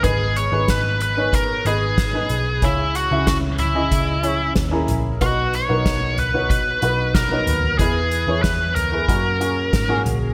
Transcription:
<<
  \new Staff \with { instrumentName = "Lead electric guitar" } { \time 4/4 \key gis \minor \tempo 4 = 93 gis'8 cis''8 b'8 b'8 ais'8 gis'4. | e'8 fis'8 fis'8 e'4. r4 | fis'8 cis''4 b'8 b'4 ais'4 | gis'4 b'8 ais'2 r8 | }
  \new Staff \with { instrumentName = "Grand piano" } { \time 4/4 \key gis \minor <b dis' gis' b'>8 r16 <b dis' gis' b'>8. r16 <b dis' gis' cis''>8 r16 <b dis' gis' b'>8 r16 <b dis' gis' b'>8 r16 | <cis' e' gis' cis''>8 r16 <cis' e' gis' e''>8. r16 <cis' e' gis' dis''>8 r16 <cis' e' gis' cis''>8 r16 <cis' e' gis' ais'>8 r16 | <b dis' fis' b'>8 r16 <b dis' fis' ais'>8. r16 <b dis' fis' cis''>8 r16 <b dis' fis' b'>8 r16 <b dis' fis' cis''>8 r16 | <b e' gis' b'>8 r16 <b e' gis' cis''>8. r16 <b e' gis' b'>16 <ais cis' fis' ais'>8 <ais cis' fis' gis'>8 r16 <ais cis' fis' gis'>8 r16 | }
  \new Staff \with { instrumentName = "Grand piano" } { \clef bass \time 4/4 \key gis \minor gis,4. r2 r8 | cis4. r2 r8 | b,4. r2 r8 | e4. r2 r8 | }
  \new Staff \with { instrumentName = "Picked electric bass" } { \clef bass \time 4/4 \key gis \minor gis,,8. gis,,16 gis,,4. gis,,4 b,,8 | cis,8. cis,16 cis,4 cis,4 dis,8 ais,,8 | b,,8. b,,16 b,,4. b,,4 dis,8 | e,8. e,16 e,4 fis,4 gis,8 ais,,8 | }
  \new DrumStaff \with { instrumentName = "Drums" } \drummode { \time 4/4 <hh bd>8 hh8 <hh bd sn>8 hh8 <hh bd>8 hh8 <hh bd sn>8 hh8 | <hh bd>8 hh8 <hh bd sn>8 <hh tomfh>8 <hh bd>8 hh8 <hh bd sn>8 <hh tomfh>8 | <hh bd>8 hh8 <hh bd sn>8 <hh tomfh>8 <hh bd>8 hh8 <hh bd sn>8 <hh tomfh>16 tomfh16 | <hh bd>8 hh8 <hh bd sn>8 <hh tomfh>8 <hh bd>8 hh8 <hh bd sn>8 <hh tomfh>8 | }
>>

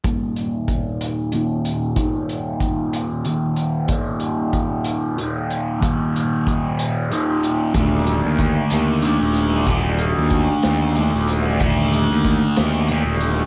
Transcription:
<<
  \new Staff \with { instrumentName = "Distorted electric guitar" } { \clef bass \time 6/8 \key d \phrygian \tempo 4. = 62 <ees, bes, ees>2 <ees, bes, ees>4 | <ees, bes, ees>2 <ees, bes, ees>4 | <ees, bes, ees>2 <ees, bes, ees>4 | <ees, bes, ees>2 <ees, bes, ees>4 |
<d a d'>2 <d a d'>4 | <d a d'>2 <d a d'>4 | <d a d'>2 <d a d'>4 | }
  \new Staff \with { instrumentName = "Picked electric bass" } { \clef bass \time 6/8 \key d \phrygian r2. | r2. | r2. | r2. |
ees,,8. ees,8 r16 ees,8. ees,,8. | ees,,8. ees,8 r16 ees,8. ees,,8. | ees,,8. ees,8 r16 ees,8. ees,,8. | }
  \new DrumStaff \with { instrumentName = "Drums" } \drummode { \time 6/8 <hh bd>8 hh8 <hh bd>8 hh8 hh8 hh8 | <hh bd>8 hh8 <hh bd>8 hh8 hh8 hh8 | <hh bd>8 hh8 <hh bd>8 hh8 hh8 hh8 | <hh bd>8 hh8 <hh bd>8 hh8 hh8 hh8 |
<hh bd>8 hh8 <hh bd>8 hh8 hh8 hh8 | <hh bd>8 hh8 <hh bd>8 <hh sn>8 hh8 hh8 | <hh bd>8 hh8 <hh bd>8 <hh sn>8 hh8 hh8 | }
>>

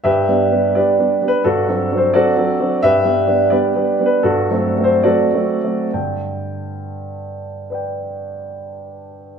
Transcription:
<<
  \new Staff \with { instrumentName = "Grand piano" } { \time 2/4 \key g \major \tempo 4 = 79 << { <g' b' e''>4 <g' b' d''>8. b'16 | <d' fis' a'>8. c''16 <fis' a' d''>4 | <g' b' e''>4 <g' b' d''>8. b'16 | <d' fis' a'>8. c''16 <fis' a' d''>4 |
g''2~ | g''2 | } \\ { r2 | r2 | r2 | r2 |
r2 | <b' d'' g''>2 | } >> }
  \new Staff \with { instrumentName = "Grand piano" } { \time 2/4 \key g \major \tuplet 3/2 { g,8 <g b d'>8 <g b d'>8 <g b d'>8 <g b d'>8 <g b d'>8 } | \tuplet 3/2 { g,8 <fis c' d'>8 <fis c' d'>8 <fis c' d'>8 <fis c' d'>8 <fis c' d'>8 } | \tuplet 3/2 { g,8 <g b d'>8 <g b d'>8 <g b d'>8 <g b d'>8 <g b d'>8 } | \tuplet 3/2 { g,8 <fis a c'>8 <fis a c'>8 <fis a c'>8 <fis a c'>8 <fis a c'>8 } |
<g, d>2~ | <g, d>2 | }
>>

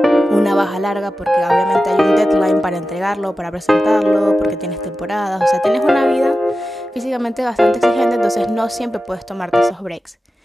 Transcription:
\new Staff \with { instrumentName = "Reed electric piano" } { \time 4/4 \key bes \mixolydian \tempo 4 = 123 << { <ees' c''>8 r2 <c'' aes''>8 <bes' g'' bes''>8 <aes' f''>8~ | <aes' f''>8 r2. r8 | r2. <c'' aes''>8 <g' ees''>8~ | <g' ees''>8 r2. r8 |
r1 | } \\ { <d' f' bes' d''>4~ <d' f' bes' d''>16 r2 r8. | <ees' g' bes' ees''>4~ <ees' g' bes' ees''>16 r2 r16 <ees' aes' c'' ees''>8~ | <ees' aes' c'' ees''>4 r2. | <f' g' aes' c'' f''>4~ <f' g' aes' c'' f''>16 r2 r16 <f' aes' c'' f''>8 |
<f' bes' d'' f''>4~ <f' bes' d'' f''>16 r2 r16 <f' bes' d'' f''>8 | } >> }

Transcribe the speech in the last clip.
una baja larga porque obviamente hay un deadline para entregarlo, para presentarlo, porque tienes temporadas, o sea, tienes una vida físicamente bastante exigente, entonces no siempre puedes tomarte esos breaks.